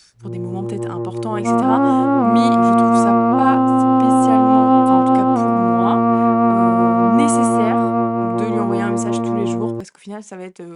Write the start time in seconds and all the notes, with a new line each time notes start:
0.16 A#2
1.42 A#3
1.62 C4
1.77 C#4
1.91 C4
2.06 C#4
2.22 A#3
3.33 C4
5.37 A#3